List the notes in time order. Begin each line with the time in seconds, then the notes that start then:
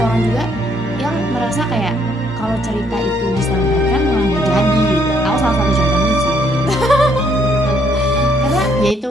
Already playing: A#1 A#2 G3 G4 A#4
0.06 A#3 F4 F5 A#5
0.28 D4 D#5
0.32 D#4
0.50 A#1 A#2 D5
0.55 D4
0.78 A#4
1.01 D4 A#5
1.25 A#3
1.48 A#1 A#2 A#3
1.96 A#3 C4 A#5
2.19 D4
2.42 A#1 A#2 D4
2.66 A#4
2.88 D4 F4 A#4 A#5
3.13 A#3
3.34 C2 C3 D#4 G4 G5 A#5
3.61 D#3
3.85 A#3 A#5
4.10 D#4
4.33 C2 C3 D#5 A#5 D#6
4.59 A#4
4.82 D#4 A#5
5.06 A#3
5.28 C2 C3 D5 A#5 D6
5.76 A#3 A#5
6.00 D#4
6.23 C2 C3 C4 A#5
6.47 A#4
6.69 D#4 C5 A#5 C6
6.94 A#3
7.18 C2 C3 G#3 D#5 G#5 D#6
7.42 C4
7.65 G#3 D5 G#5 D6
7.90 D#4
8.13 C2 C3 A#3 G#4 G#5
8.37 D#4
8.60 G#3 C5 G#5 C6
8.85 C4